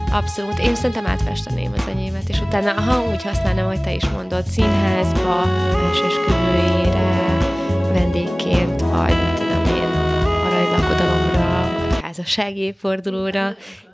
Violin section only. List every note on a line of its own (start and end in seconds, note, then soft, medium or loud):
0.00 2.01 G#4 medium
0.00 2.01 G#5 medium
2.33 4.27 E4 loud
2.33 4.27 E5 loud
4.60 8.78 C#4 loud
4.60 8.78 C#5 loud
8.81 12.01 E4 medium
8.81 12.01 D#5 medium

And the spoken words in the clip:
Abszolút. Én szerintem átfesteném az enyémet, és utána, ha úgy használnám, hogy te is mondod, színházba, más esküvőjére, vendégként, vagy mit tudom én, aranylakodalomra, vagy házassági fordulóra,